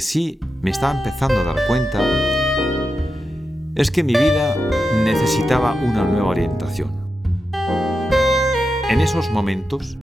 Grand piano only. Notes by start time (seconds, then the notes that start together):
1.98 D3 G3 C4 F4 A#4
2.57 D3 G3 C4 F4 A#4
4.55 D3 G3 C4 F4 A#4
5.12 D#3 G#3 D4 G4 C5
5.97 C3 F3 A#3 D#4 G#4
7.67 F3 G#3 A#3 D#4 C5